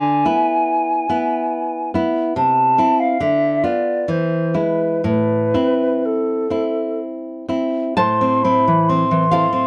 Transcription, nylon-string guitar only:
0.00 0.24 D3 soft
0.25 1.06 B3 soft
0.25 1.06 E4 soft
1.09 1.90 B3 soft
1.09 1.91 E4 soft
1.94 2.33 B3 soft
1.94 2.33 E4 soft
2.36 2.77 C3 soft
2.78 3.17 C4 soft
2.78 3.17 E4 soft
3.20 3.63 D3 soft
3.63 4.05 B3 soft
3.63 4.05 F4 soft
4.08 4.54 E3 soft
4.54 5.00 G#3 soft
4.54 5.01 E4 soft
5.04 5.53 A2 soft
5.54 6.47 C4 soft
5.54 6.47 E4 soft
6.50 7.45 C4 soft
6.50 7.45 E4 soft
7.48 7.95 C4 soft
7.48 7.95 E4 soft
7.97 9.66 A2 soft
7.97 9.28 C5 soft
7.97 9.27 A5 medium
8.21 8.43 C4 soft
8.44 8.65 C4 soft
8.44 8.65 E4 soft
8.68 9.03 E3 soft
8.89 9.24 C4 soft
9.11 9.45 E3 soft
9.31 9.51 C4 soft
9.31 9.51 E4 soft
9.31 9.66 A4 soft
9.31 9.66 F5 medium
9.53 9.66 C4 soft

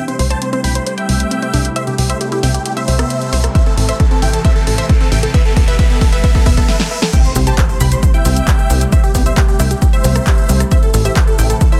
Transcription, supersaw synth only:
0.08 0.15 C5 medium
0.19 0.27 C5 medium
0.31 0.38 C5 medium
0.31 0.38 A5 medium
0.42 0.49 C5 medium
0.53 0.60 C5 medium
0.64 0.71 G5 medium
0.64 0.71 B5 medium
0.75 0.83 C5 medium
0.87 0.94 C5 medium
0.98 1.67 E5 medium
0.98 1.67 G5 loud
1.76 1.83 C5 medium
1.76 1.83 E5 loud
1.87 1.95 G4 medium
1.98 2.06 G4 medium
2.10 2.17 C5 medium
2.10 2.17 E5 medium
2.21 2.28 G4 medium
2.32 2.39 G4 medium
2.43 2.50 E5 medium
2.43 2.50 G5 medium
2.54 2.62 G4 medium
2.65 2.73 G4 medium
2.77 3.46 C5 medium
2.77 3.46 E5 loud
3.55 3.62 C5 medium
3.55 3.62 E5 medium
3.66 3.74 A4 medium
3.77 3.85 A4 medium
3.89 3.96 C5 medium
3.89 3.96 E5 medium
4.00 4.07 A4 medium
4.11 4.18 A4 medium
4.22 4.29 E5 medium
4.22 4.29 G5 medium
4.33 4.41 A4 medium
4.45 4.52 C5 medium
4.45 4.52 E5 medium
4.56 4.63 A4 medium
4.67 4.74 A4 medium
4.78 4.85 C5 medium
4.78 4.85 E5 loud
4.89 4.97 A4 medium
5.00 5.08 A4 medium
5.12 5.19 E5 medium
5.12 5.19 G5 medium
5.23 5.30 A4 medium
5.34 5.41 B4 medium
5.34 5.41 E5 loud
5.45 5.53 A4 medium
5.56 5.64 A4 medium
5.68 5.75 B4 medium
5.68 5.75 E5 medium
5.79 5.86 B4 medium
5.79 5.86 E5 loud
5.90 5.97 A4 medium
6.01 6.09 A4 medium
6.12 6.20 B4 medium
6.12 6.20 E5 medium
6.24 6.31 B4 medium
6.24 6.31 E5 loud
6.35 6.42 A4 medium
6.46 6.53 B4 medium
6.46 6.53 E5 loud
6.57 6.65 A4 medium
6.69 6.76 B4 medium
6.69 6.76 E5 loud
6.80 6.87 A4 medium
6.91 6.98 B4 medium
6.91 6.98 E5 loud
7.02 7.09 A4 medium
7.13 7.21 E5 medium
7.13 7.21 G5 loud
7.25 7.32 C5 medium
7.36 7.43 C5 medium
7.47 7.54 C5 medium
7.47 7.54 A5 medium
7.58 7.65 C5 medium
7.69 7.77 C5 medium
7.81 7.88 G5 medium
7.81 7.88 B5 medium
7.92 7.99 C5 medium
8.03 8.10 C5 medium
8.14 8.83 E5 medium
8.14 8.83 G5 loud
8.92 9.00 C5 medium
8.92 9.00 E5 loud
9.04 9.11 G4 medium
9.15 9.22 G4 medium
9.26 9.33 C5 medium
9.26 9.33 E5 medium
9.37 9.44 G4 medium
9.48 9.56 G4 medium
9.60 9.67 E5 medium
9.60 9.67 G5 medium
9.71 9.78 G4 medium
9.82 9.89 G4 medium
9.93 10.62 C5 medium
9.93 10.62 E5 loud
10.71 10.79 C5 medium
10.71 10.79 E5 loud
10.83 10.90 A4 medium
10.94 11.01 A4 medium
11.05 11.12 C5 medium
11.05 11.12 E5 loud
11.16 11.24 A4 medium
11.28 11.35 A4 medium
11.39 11.46 E5 medium
11.39 11.46 G5 medium
11.50 11.57 A4 medium
11.61 11.68 A4 medium
11.72 11.79 C5 medium
11.72 11.79 E5 loud

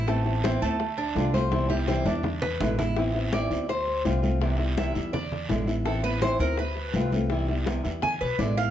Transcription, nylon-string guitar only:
0.07 0.25 E3 medium
0.07 0.25 B3 medium
0.07 0.25 C4 medium
0.07 0.23 E4 medium
0.24 0.43 B3 soft
0.24 0.43 C4 soft
0.24 0.42 E4 soft
0.43 0.61 E3 medium
0.43 0.61 B3 medium
0.43 0.61 C4 medium
0.43 0.60 E4 medium
0.61 0.79 B3 soft
0.61 0.78 C4 soft
0.61 0.79 E4 soft
0.79 muted nylon-string guitar stroke medium
1.15 1.33 D3 medium
1.15 1.33 A3 medium
1.15 1.32 C4 medium
1.15 1.32 F4 medium
1.33 1.51 A3 soft
1.33 1.51 C4 soft
1.33 1.51 F4 soft
1.51 1.69 C3 medium
1.51 1.69 E3 medium
1.51 1.69 G3 medium
1.51 1.69 B3 medium
1.51 1.68 E4 medium
1.69 1.87 G3 soft
1.69 1.87 B3 soft
1.69 1.87 E4 medium
1.88 2.05 C3 medium
1.88 2.05 E3 medium
1.88 2.06 G3 medium
1.88 2.05 B3 medium
1.88 2.04 E4 medium
2.06 2.24 G3 soft
2.06 2.23 B3 soft
2.06 2.23 E4 soft
2.24 muted nylon-string guitar stroke medium
2.60 2.78 B2 medium
2.60 2.78 D3 medium
2.60 2.79 G#3 medium
2.60 2.78 B3 medium
2.60 2.77 E4 medium
2.78 2.97 G#3 soft
2.78 2.96 B3 soft
2.78 2.96 E4 soft
2.97 3.14 E3 medium
2.97 3.14 B3 medium
2.97 3.14 C4 medium
2.97 3.13 E4 medium
3.14 3.32 B3 soft
3.14 3.32 C4 soft
3.14 3.32 E4 medium
3.32 3.50 E3 medium
3.32 3.50 B3 medium
3.32 3.50 C4 medium
3.32 3.49 E4 medium
3.50 3.68 B3 soft
3.50 3.68 C4 soft
3.50 3.68 E4 medium
3.69 muted nylon-string guitar stroke medium
4.04 4.22 D3 medium
4.04 4.23 A3 medium
4.04 4.23 C4 medium
4.04 4.21 F4 medium
4.23 4.41 A3 soft
4.23 4.41 C4 soft
4.23 4.40 F4 soft
4.40 4.58 C3 medium
4.40 4.58 E3 medium
4.40 4.59 G3 medium
4.40 4.58 B3 medium
4.40 4.57 E4 medium
4.58 4.77 G3 soft
4.58 4.77 B3 soft
4.58 4.76 E4 medium
4.77 4.94 C3 medium
4.77 4.95 E3 medium
4.77 4.95 G3 medium
4.77 4.95 B3 medium
4.77 4.93 E4 medium
4.95 5.13 G3 soft
4.95 5.12 B3 soft
4.95 5.12 E4 medium
5.13 muted nylon-string guitar stroke medium
5.48 5.66 B2 medium
5.48 5.67 D3 medium
5.48 5.67 G#3 medium
5.48 5.67 B3 medium
5.48 5.66 E4 medium
5.67 5.86 G#3 soft
5.67 5.85 B3 soft
5.67 5.85 E4 soft
5.85 6.03 E3 medium
5.85 6.03 B3 medium
5.85 6.03 C4 medium
5.85 6.02 E4 medium
6.03 6.21 B3 soft
6.03 6.21 C4 soft
6.03 6.21 E4 medium
6.21 6.39 E3 medium
6.21 6.40 B3 medium
6.21 6.39 C4 medium
6.21 6.39 E4 medium
6.40 6.58 B3 soft
6.40 6.58 C4 soft
6.40 6.57 E4 medium
6.59 muted nylon-string guitar stroke medium
6.94 7.12 D3 medium
6.94 7.12 A3 medium
6.94 7.12 C4 medium
6.94 7.11 F4 medium
7.12 7.31 A3 soft
7.12 7.30 C4 soft
7.12 7.30 F4 soft
7.30 7.48 C3 medium
7.30 7.48 E3 medium
7.30 7.48 G3 medium
7.30 7.48 B3 medium
7.30 7.48 E4 medium
7.49 7.67 G3 soft
7.49 7.66 B3 soft
7.49 7.66 E4 medium
7.66 7.84 C3 medium
7.66 7.84 E3 medium
7.66 7.85 G3 medium
7.66 7.84 B3 medium
7.66 7.83 E4 medium
7.84 8.03 G3 soft
7.84 8.02 B3 soft
7.84 8.02 E4 soft
8.03 muted nylon-string guitar stroke medium
8.39 8.56 B2 medium
8.39 8.57 D3 medium
8.39 8.57 G#3 medium
8.39 8.57 B3 medium
8.39 8.56 E4 medium
8.57 8.70 G#3 soft
8.57 8.70 B3 soft
8.57 8.70 E4 soft

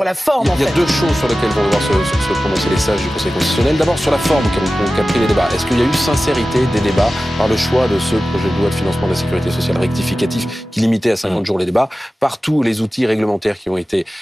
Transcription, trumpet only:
0.67 1.34 D#4 medium
1.32 1.52 F#4 medium
1.55 1.77 G#4 medium
1.75 1.99 B4 medium
1.98 2.17 C#5 medium
2.18 2.55 B4 medium
2.60 2.97 A4 medium
4.03 4.70 E4 medium
4.68 4.92 F#4 medium
4.91 5.36 G#4 loud
5.34 5.53 F#4 medium
5.56 6.75 E4 medium

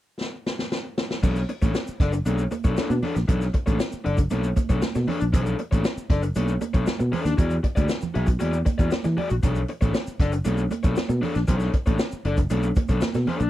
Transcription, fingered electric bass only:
1.23 1.44 B1 loud
1.63 1.72 A1 medium
1.89 muted fingered electric bass stroke soft
2.00 2.20 F#1 medium
2.26 2.46 B1 medium
2.65 2.75 B1 medium
2.90 3.00 B2 loud
3.16 3.26 A#1 medium
3.29 3.49 B1 loud
3.68 3.78 A1 medium
3.93 muted fingered electric bass stroke soft
4.06 4.26 F#1 medium
4.32 4.52 B1 medium
4.70 4.80 B1 loud
4.96 5.05 B2 medium
5.22 5.34 A#1 loud
5.34 5.54 B1 loud
5.72 5.82 A1 medium
5.97 muted fingered electric bass stroke soft
6.10 6.30 F#1 medium
6.36 6.56 B1 medium
6.75 6.85 B1 loud
7.00 7.10 B2 loud
7.25 7.35 D#2 medium
7.38 7.59 E2 loud
7.77 7.87 D2 medium
8.03 muted fingered electric bass stroke soft
8.16 8.36 B1 medium
8.42 8.62 E2 medium
8.79 8.89 E2 medium
9.05 9.15 E3 medium
9.31 9.41 A#1 loud
9.44 9.64 B1 loud
9.82 9.92 A1 medium
10.08 muted fingered electric bass stroke soft
10.20 10.40 F#1 medium
10.46 10.66 B1 medium
10.85 10.95 B1 medium
11.09 11.20 B2 medium
11.36 11.46 A#1 loud
11.49 11.69 B1 loud
11.87 11.97 A1 medium
12.13 muted fingered electric bass stroke soft
12.25 12.45 F#1 medium
12.51 12.71 B1 medium
12.89 12.99 B1 medium
13.15 13.25 B2 medium
13.41 13.49 A#1 loud

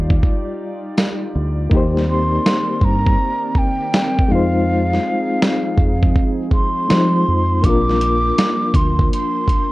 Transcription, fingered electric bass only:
0.00 0.19 D#2 loud
1.35 1.68 D2 medium
1.72 2.38 D#2 loud
2.82 3.15 G2 medium
4.32 4.97 F2 loud
5.78 6.11 F2 medium
6.91 7.23 F3 loud
7.28 7.61 F2 loud
7.64 8.30 A#1 loud
8.74 9.08 D2 medium

